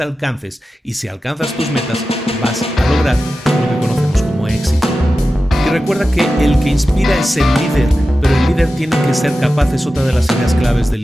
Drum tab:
CC |----------------|x---------------|----------------|----------------|
HH |----------------|--o-x-o-x-o-x-x-|x-o-x-o-x-o-x-x-|x-o-x-o-x-o-x-x-|
CP |----------------|----x-------x---|----x-------x---|----x-------x---|
SD |--------oooooooo|----o-------o---|----o-------o---|----o-------o---|
BD |----------------|o-o-----o-------|o-----o-o-----o-|o-o-----o-------|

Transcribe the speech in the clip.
alcances y si alcanzas tus metas vas a lograr lo que conocemos como éxito. Y recuerda que el que inspira es el líder, pero el líder tiene que ser capaz, es otra de las ideas claves del